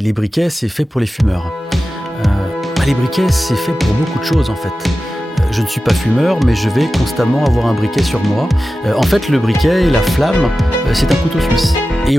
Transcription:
1.20 string section E3 E4 G#4 B4, kick
1.72 kick, snare
2.24 kick
2.63 snare
2.76 kick, snare
3.29 kick
3.81 kick, snare
4.07 snare
4.33 kick
4.85 kick, snare
5.37 string section B3 D#4, kick
5.90 kick, snare
6.42 kick
6.81 snare
6.94 kick, snare
7.46 kick
7.98 kick, snare
8.24 snare
8.51 kick
9.03 kick, snare
9.55 analog synth bass E2, string section E3 E4 B4, violin section G#4, kick
9.81 analog synth bass E1, electric grand piano G#3 B3 E4 B4
9.94 analog synth bass E1, electric grand piano G#3 B3 E4 B4, violin section B4
10.07 analog synth bass E2, kick, snare
10.33 analog synth bass E1, electric grand piano G#3 B3 E4 B4, violin section B4
10.46 analog synth bass E1
10.59 analog synth bass E2, kick
10.72 violin section B4
10.85 analog synth bass E1, electric grand piano G#3 B3 E4 B4
10.98 analog synth bass E1, snare
11.11 analog synth bass E2, violin section C#5, kick, snare
11.37 analog synth bass E1, electric grand piano G#3 B3 E4 B4
11.50 analog synth bass E1, violin section A#4
11.63 analog synth bass E2, string section A#5, kick
11.76 violin section G#4
11.89 analog synth bass E1, electric grand piano G#3 B3 E4 B4
12.02 analog synth bass E1, electric grand piano G#3 B3 E4 B4

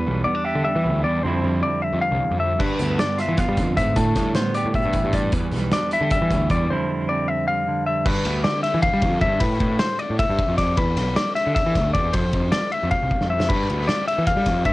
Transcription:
Already playing: clean electric guitar E2 E3 B3 B4
0.07 picked electric bass B1, clean electric guitar G3
0.24 clean electric guitar B3 D5
0.35 clean electric guitar D4
0.45 clean electric guitar G4 E5
0.55 picked electric bass D3
0.65 clean electric guitar G3 E5
0.76 picked electric bass E3
0.84 picked electric bass D2, clean electric guitar E3
1.03 picked electric bass E2, clean electric guitar G3 D5
1.23 clean electric guitar F2 D3 G3 C4 E4 C5, picked electric bass F2
1.44 picked electric bass F2, clean electric guitar G3
1.63 clean electric guitar C4 D5
1.82 clean electric guitar E5
1.93 picked electric bass F2
2.01 clean electric guitar F5
2.11 picked electric bass C2
2.21 clean electric guitar E2
2.31 picked electric bass F2
2.39 clean electric guitar F2 E5
2.58 clean electric guitar G2 B4, picked electric bass G2, kick, crash
2.79 picked electric bass D2, clean electric guitar B3, closed hi-hat
2.97 clean electric guitar D4 D5, snare, closed hi-hat
3.18 clean electric guitar F4 E5, snare, closed hi-hat
3.28 picked electric bass E3
3.37 clean electric guitar B3 F5, kick, snare, closed hi-hat
3.48 picked electric bass G3
3.57 picked electric bass F2, clean electric guitar D3, kick, closed hi-hat
3.77 picked electric bass G#2, clean electric guitar B3 E5, kick, closed hi-hat
3.96 picked electric bass A2, clean electric guitar A2 A4, kick, closed hi-hat
4.15 picked electric bass A2, clean electric guitar G3, kick, snare, closed hi-hat
4.35 clean electric guitar B3 C5, snare, closed hi-hat
4.54 clean electric guitar G4 D5, closed hi-hat
4.65 picked electric bass A2
4.74 clean electric guitar G3 E5, kick, closed hi-hat
4.85 picked electric bass G2
4.93 clean electric guitar E3, kick, closed hi-hat
5.04 picked electric bass G2
5.13 clean electric guitar G3 D5, kick, closed hi-hat
5.32 picked electric bass E2, clean electric guitar E2 B4, kick, closed hi-hat
5.51 picked electric bass B1, snare, closed hi-hat
5.56 clean electric guitar G3
5.71 clean electric guitar D4 D5, snare, closed hi-hat
5.91 clean electric guitar E4 E5, closed hi-hat
6.01 picked electric bass D3, clean electric guitar G4
6.10 clean electric guitar G3 E5, kick, closed hi-hat
6.21 picked electric bass E3
6.30 picked electric bass D2, clean electric guitar E3, kick, closed hi-hat
6.50 picked electric bass E2, clean electric guitar G3 D5, kick, closed hi-hat
6.70 clean electric guitar F2 D3 G3 C4 E4 C5
6.90 clean electric guitar G3
7.09 clean electric guitar C4 D5
7.28 clean electric guitar E5
7.48 clean electric guitar G3 F5
7.67 clean electric guitar D3
7.86 clean electric guitar G3 E5
8.06 picked electric bass G2, clean electric guitar B4, kick, crash
8.25 picked electric bass D2, ride
8.44 clean electric guitar D5, snare, ride
8.63 clean electric guitar E5, snare, ride
8.74 picked electric bass E3
8.83 clean electric guitar F5, kick, ride
8.94 picked electric bass G3
9.02 picked electric bass F2, kick, ride
9.21 picked electric bass G2, clean electric guitar E5, kick, ride
9.40 picked electric bass A2, clean electric guitar B4, kick, ride
9.60 picked electric bass A2, kick, ride
9.79 clean electric guitar C5, snare, ride
9.99 clean electric guitar D5, ride
10.10 picked electric bass A2
10.19 clean electric guitar E5, kick, ride
10.29 picked electric bass G2
10.39 kick, ride
10.48 picked electric bass F2
10.58 clean electric guitar D5, kick, snare, ride
10.77 picked electric bass E2, clean electric guitar B4, kick, ride
10.97 picked electric bass B1, snare, ride
11.16 clean electric guitar D5, snare, ride
11.35 clean electric guitar E5, snare, ride
11.47 picked electric bass D3
11.55 clean electric guitar E5, kick, snare, ride
11.66 picked electric bass E3
11.75 picked electric bass D2, kick, snare, ride
11.93 picked electric bass E2, clean electric guitar D5, kick, ride
12.13 picked electric bass F2, clean electric guitar C5, kick, ride
12.33 picked electric bass F2, kick, ride
12.52 clean electric guitar D5, snare, ride
12.72 clean electric guitar E5, ride
12.83 picked electric bass F2
12.91 clean electric guitar F5, kick, snare, ride
13.03 picked electric bass C2
13.11 kick, ride
13.21 picked electric bass F2, snare
13.30 clean electric guitar E5
13.40 snare
13.49 picked electric bass G2, clean electric guitar B4, kick, crash
13.70 picked electric bass D2, snare, ride
13.87 clean electric guitar D5, snare, ride
14.08 clean electric guitar E5, ride
14.18 picked electric bass E3
14.27 clean electric guitar F5, kick, snare, ride
14.37 picked electric bass G3
14.46 picked electric bass F2, kick, snare, ride
14.65 picked electric bass G2, clean electric guitar E5, kick, ride

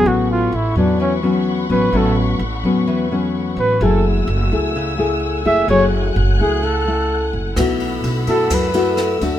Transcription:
Already playing: nylon-string guitar F#3 B3 C#4
0.05 upright bass A1, nylon-string guitar A2, string section A3 F#5 B5 C#6, flugelhorn F#4
0.31 flugelhorn F4
0.52 upright bass A1, flugelhorn E4
0.75 upright bass E2, nylon-string guitar F#3 B3 C#4, flugelhorn D4
1.00 nylon-string guitar E3, flugelhorn C#4
1.23 nylon-string guitar F#3 B3 C#4
1.70 upright bass A1, nylon-string guitar F#3 B3 C#4, flugelhorn B4
1.93 upright bass A1, nylon-string guitar A2 F#3 B3 C#4, flugelhorn A4
2.39 upright bass A1
2.64 upright bass E2, nylon-string guitar F#3 B3 C#4
2.87 nylon-string guitar E3
3.11 nylon-string guitar F#3 B3 C#4
3.57 upright bass A1, flugelhorn B4
3.81 upright bass F#1, nylon-string guitar F#3 A3 E4 G#4, flugelhorn A4, string section F#5 G#5 E6
4.27 upright bass F#1
4.52 upright bass C#2, nylon-string guitar A3 E4 G#4
4.76 nylon-string guitar C#3
4.98 nylon-string guitar A3 E4 G#4
5.45 upright bass F#1, nylon-string guitar A3 E4 G#4, flugelhorn E5
5.68 upright bass F#1, nylon-string guitar F#3 A3 E4 G#4, flugelhorn C#5, string section F#6
6.16 upright bass F#1
6.39 upright bass C#2, nylon-string guitar A3 E4 G#4, flugelhorn G#4
6.63 nylon-string guitar C#3, flugelhorn A4
6.88 nylon-string guitar A3 E4
7.33 upright bass F#1
7.56 upright bass B1, nylon-string guitar B2 A3 E4 F#4, string section A4 B5 E6, kick, cross-stick, ride
7.80 ride
8.04 upright bass B1, ride
8.27 upright bass F#2, nylon-string guitar A3 E4 F#4, flugelhorn A4, ride
8.50 nylon-string guitar F#2, kick, cross-stick, ride
8.54 flugelhorn B4
8.74 nylon-string guitar A3 E4 F#4, ride
8.97 cross-stick, ride
9.21 upright bass D2, nylon-string guitar A3 D4 F#4, ride

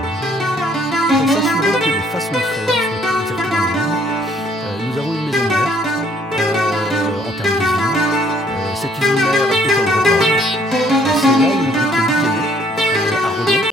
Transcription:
Already playing: tanpura A2 E3 A3
0.03 tanpura A3, sitar A4
0.22 sitar G4
0.40 sitar F#4
0.57 tanpura A3, sitar E4
0.74 sitar D4
0.92 sitar E4
1.09 tanpura A2, sitar C4
1.27 sitar D4
1.44 sitar E4
1.62 tanpura E3, sitar G4
1.73 sitar B4
1.81 sitar A4
1.99 sitar A4
2.16 tanpura A3, sitar A4
2.34 sitar B4
2.51 sitar A4
2.68 sitar A4
2.75 tanpura A3
3.03 sitar F#4
3.20 sitar A4
3.30 tanpura A2
3.38 sitar E4
3.44 sitar F#4
3.51 sitar E4
3.67 sitar E4
3.74 sitar D4
3.83 tanpura E3
3.93 sitar A4
4.09 sitar A4
4.27 sitar A4
4.38 tanpura A3
4.45 sitar A4
4.79 sitar A4
4.90 tanpura A3
4.96 sitar A4
5.14 sitar A4
5.33 sitar G4
5.43 tanpura A2
5.50 sitar F#4
5.66 sitar E4
5.84 sitar D4
5.96 tanpura E3
6.03 sitar A4
6.31 sitar A4
6.38 sitar G4
6.51 tanpura A3, sitar F#4
6.72 sitar E4
6.85 sitar E4
6.90 sitar D4
7.05 tanpura A3, sitar A4
7.25 sitar A4
7.44 sitar G4
7.56 tanpura A2, sitar F#4
7.78 sitar E4
7.94 tanpura E3, sitar D4 A4
8.12 sitar A4
8.29 sitar A4
8.47 tanpura A3, sitar A4
8.64 sitar A4
8.82 sitar A4
9.01 tanpura A3, sitar G4
9.16 sitar F#4
9.33 sitar G4
9.51 tanpura A2, sitar A4
9.68 sitar G4
9.86 sitar F#4
10.05 tanpura E3, sitar G4
10.20 sitar A4
10.38 sitar A3
10.54 sitar A4
10.59 tanpura A3
10.71 sitar B3
10.89 sitar C4
11.05 sitar D4
11.13 tanpura A3, sitar D4
11.22 sitar C4
11.39 sitar A4
11.59 sitar A4
11.64 tanpura A2
11.74 sitar D4
11.92 sitar E4
12.08 sitar D4
12.15 tanpura E3
12.25 sitar A4
12.43 sitar A4
12.60 sitar A4
12.70 tanpura A3
12.77 sitar A4
12.94 sitar G4
13.05 sitar G4
13.12 sitar F#4
13.22 tanpura A3
13.30 sitar A4
13.47 sitar G4
13.63 sitar A4

